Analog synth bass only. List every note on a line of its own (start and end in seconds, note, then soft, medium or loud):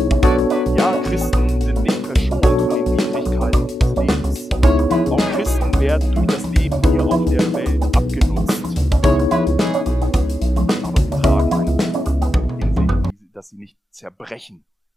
0.00 0.18 C2 medium
0.23 0.46 B1 loud
0.66 0.76 B1 medium
1.06 1.29 A1 medium
1.33 1.62 B1 medium
1.61 1.84 A1 medium
2.16 2.39 C2 medium
2.43 2.66 B1 loud
2.86 2.96 B1 loud
3.26 3.49 B1 medium
3.53 3.66 B2 loud
3.81 3.94 B2 loud
3.97 4.07 B1 medium
4.08 4.21 D2 medium
4.24 4.34 C#2 medium
4.51 4.65 B1 medium
4.63 4.86 C#2 loud
5.06 5.16 C#2 loud
5.46 5.69 B1 medium
5.73 6.03 C#2 loud
6.01 6.24 B1 medium
6.56 6.79 D2 loud
6.84 7.07 C#2 loud
7.27 7.37 C#2 loud
7.66 7.89 C#2 medium
7.94 8.17 B1 medium
8.21 8.44 G#1 loud
8.77 8.99 D2 medium
9.04 9.27 C#2 loud
9.47 9.57 C#2 loud
9.86 10.09 B1 loud
10.14 10.37 C#2 medium
10.41 10.64 B1 medium
10.96 11.19 D2 medium
11.24 11.47 C#2 loud
11.67 11.77 C#2 loud
12.07 12.30 C#2 loud
12.34 12.47 B1 loud
12.62 12.74 G#1 medium
12.77 12.87 C#2 medium
12.89 13.02 G#1 medium